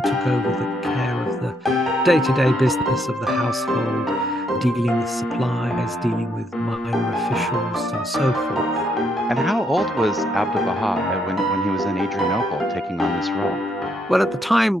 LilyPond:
<<
  \new Staff \with { instrumentName = "Honky-tonk piano" } { \time 2/4 \key ees \major \tempo 4 = 74 <g' g''>4. r8 | <g' g''>16 <bes' bes''>8 <c'' c'''>8 <bes' bes''>16 <c'' c'''>8 | <d'' d'''>8 <c'' c'''>8 <bes' bes''>8 <c'' c'''>8 | <f' f''>2~ |
<f' f''>8 <g' g''>16 <aes' aes''>16 <bes' bes''>16 <c'' c'''>16 <d'' d'''>16 <ees'' ees'''>16 | <d'' d'''>16 <c'' c'''>16 <bes' bes''>16 <aes' aes''>16 <g' g''>16 <aes' aes''>16 <bes' bes''>8 | <c'' c'''>16 <bes' bes''>8 <aes' aes''>16 <g' g''>16 <aes' aes''>16 <bes' bes''>8 | <b' b''>8. <g' g''>16 <b' b''>16 <g' g''>16 <f' f''>8 |
<g' g''>4. r8 | }
  \new Staff \with { instrumentName = "Honky-tonk piano" } { \clef bass \time 2/4 \key ees \major g,8 <f g b>8 d,8 <f g b>8 | c8 <ees g c'>8 g,8 <ees g c'>8 | c8 <ees g c'>8 g,8 <ees g c'>8 | bes,8 <f bes d'>8 f,8 <f bes d'>8 |
bes,8 <f bes d'>8 f,8 <f bes d'>8 | ees,8 <g bes ees'>8 bes,8 <g bes ees'>8 | ees,8 <g bes ees'>8 bes,8 <ges,, ges,>8 | g,8 <g b f'>8 d,8 <g b>8 |
g,8 <g b f'>8 d,8 <g b f'>8 | }
>>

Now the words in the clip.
took over the care of the day to day business of the household, dealing with supplies, dealing with minor officials, and so forth. And how old was Abdul Baha when, when he was in Adrianople taking on this role? Well, at the time